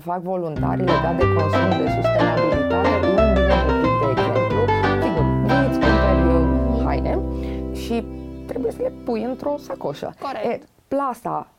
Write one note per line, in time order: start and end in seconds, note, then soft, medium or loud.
0.56 1.05 C2 medium
0.56 1.19 C3 medium
0.87 1.19 E3 medium
0.87 1.20 G3 medium
0.87 0.97 G3 medium
0.87 0.98 C4 medium
0.87 1.20 C4 medium
0.87 0.97 C4 medium
0.87 0.98 E4 medium
0.87 1.20 E4 medium
0.87 0.97 E4 medium
0.87 0.98 C5 medium
0.87 0.98 G5 medium
1.21 1.84 G2 medium
1.21 1.71 G2 medium
1.21 1.39 G4 medium
1.39 1.53 C5 medium
1.53 1.71 E3 medium
1.53 1.71 G3 medium
1.53 1.62 G3 medium
1.53 1.64 C4 medium
1.53 1.72 C4 medium
1.53 1.63 C4 medium
1.53 1.64 E4 medium
1.53 1.63 E4 medium
1.53 1.71 E4 loud
1.53 1.64 C5 medium
1.53 1.71 E5 medium
1.53 1.64 G5 medium
1.72 1.87 C4 medium
1.72 1.86 E4 medium
1.72 1.86 G5 loud
1.86 2.36 A#1 medium
1.86 2.49 A#2 medium
1.86 2.04 F5 medium
2.04 2.19 E5 loud
2.19 2.51 D3 medium
2.19 2.29 A#3 medium
2.19 2.51 A#3 medium
2.19 2.28 A#3 medium
2.19 2.28 D4 medium
2.19 2.52 D4 medium
2.19 2.29 F4 medium
2.19 2.52 F4 medium
2.19 2.37 D5 medium
2.19 2.30 D5 medium
2.19 2.30 A#5 medium
2.37 2.52 C5 loud
2.52 3.15 F2 medium
2.52 3.02 F2 medium
2.52 2.70 D5 medium
2.71 2.85 A#4 medium
2.84 3.02 D3 medium
2.84 2.95 A#3 medium
2.84 3.03 A#3 medium
2.84 2.94 A#3 medium
2.84 3.03 D4 medium
2.84 2.94 D4 medium
2.84 2.95 F4 medium
2.84 3.02 F4 medium
2.84 3.03 C5 medium
2.84 2.95 D5 medium
2.84 2.95 A#5 medium
3.03 3.18 D4 medium
3.03 3.17 F4 medium
3.03 3.17 D5 medium
3.18 3.68 C2 medium
3.18 3.82 C3 medium
3.18 3.36 E5 loud
3.36 3.51 D5 loud
3.50 3.83 E3 medium
3.50 3.83 G3 medium
3.50 3.60 G3 medium
3.50 3.61 C4 medium
3.50 3.60 C4 medium
3.50 3.83 C4 loud
3.50 3.61 E4 medium
3.50 3.84 E4 medium
3.50 3.60 E4 medium
3.50 3.61 C5 medium
3.50 3.69 C5 medium
3.50 3.61 G5 loud
3.69 3.83 A#4 medium
3.84 4.12 A#1 medium
3.84 4.16 A#2 medium
3.84 4.02 C5 medium
4.03 4.17 E4 medium
4.17 4.45 A1 medium
4.17 4.49 A2 medium
4.17 4.26 G3 medium
4.17 4.27 C4 medium
4.17 4.26 C4 medium
4.17 4.27 E4 medium
4.17 4.26 E4 medium
4.17 4.35 G4 medium
4.17 4.27 C5 medium
4.17 4.27 G5 medium
4.36 4.50 C5 loud
4.50 5.00 G1 medium
4.50 5.13 G2 medium
4.50 4.68 B4 medium
4.68 4.82 A4 medium
4.83 5.01 G3 medium
4.83 4.92 G3 medium
4.83 4.93 B3 medium
4.83 5.01 B3 medium
4.83 4.92 B3 medium
4.83 4.92 D4 medium
4.83 5.02 D4 medium
4.83 4.93 G4 medium
4.83 5.01 G4 medium
4.83 5.00 G4 medium
4.83 4.93 D5 medium
4.83 4.93 G5 loud
5.01 5.17 D4 soft
5.01 5.46 E4 medium
5.01 5.15 G4 medium
5.16 5.66 C2 medium
5.16 5.80 C3 medium
5.49 5.67 E3 medium
5.49 5.67 G3 medium
5.49 5.58 G3 medium
5.49 5.59 C4 medium
5.49 5.67 C4 medium
5.49 5.58 C4 medium
5.49 5.59 E4 medium
5.49 5.66 E4 medium
5.49 5.58 E4 medium
5.49 5.59 C5 medium
5.49 5.59 G5 medium
5.68 5.83 C4 soft
5.68 5.82 E4 medium
5.81 9.92 C2 medium
5.81 9.96 C3 medium
5.81 9.96 E3 medium
5.81 9.92 G3 medium
5.81 9.97 G3 medium
5.81 9.94 C4 medium
5.81 9.93 C4 medium
5.81 9.95 E4 medium
5.81 9.91 E4 medium
5.81 9.96 C5 loud
5.81 9.96 G5 medium
5.85 9.97 C4 medium
5.85 9.98 E4 medium
5.85 9.94 E4 medium
5.85 9.95 G4 medium